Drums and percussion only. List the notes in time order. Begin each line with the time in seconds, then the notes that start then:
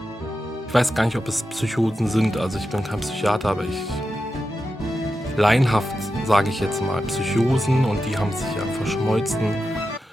2.06 concert bass drum, snare, crash
2.40 snare
2.52 concert bass drum, snare
2.64 snare
2.75 snare
2.97 concert bass drum, snare
3.09 snare
3.21 snare
3.43 concert bass drum, snare
3.67 snare
3.78 snare
3.89 concert bass drum, snare
4.12 snare
4.34 concert bass drum, snare
4.57 snare
4.80 concert bass drum, snare
5.25 concert bass drum, snare
5.36 snare
5.47 snare
5.70 concert bass drum, snare, crash
6.03 snare
6.14 concert bass drum, snare
6.25 snare
6.37 snare
6.59 concert bass drum, snare
6.70 snare
6.82 snare
7.04 concert bass drum, snare
7.27 snare
7.39 snare
7.50 concert bass drum, snare
7.74 snare
7.96 concert bass drum, snare
8.18 snare
8.41 concert bass drum, snare
8.86 concert bass drum, snare
8.97 snare
9.08 snare
9.31 concert bass drum, snare, crash
9.65 snare
9.75 concert bass drum, snare
9.87 snare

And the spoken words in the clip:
Ich weiß gar nicht, ob es Psychosen sind. Also ich bin kein Psychiater, aber ich laienhaft sage ich jetzt mal Psychosen und die haben sich ja verschmolzen